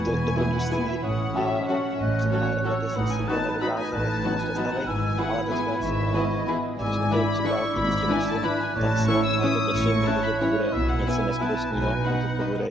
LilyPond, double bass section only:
\new Staff \with { instrumentName = "Double bass section" } { \clef bass \time 3/4 \key e \major \tempo 4 = 184 e,,4 r2 | a,,4 r2 | a,,4 r2 | a,,4 r2 |
a,,4 r2 | gis,,4 r2 | gis,,4 r2 | gis,,4 r2 |
gis,,4 r2 | a,,4 r2 | a,,4 r2 | b,,4 r2 |
b,,4 r2 | }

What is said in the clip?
do, dobrodružství a před pár lety jsem si to nedokázal ještě moc představit, ale teďka, když o to čím dál tím víc přemýšlím, tak se na to těším, protože to bude něco neskutečného, takže to bude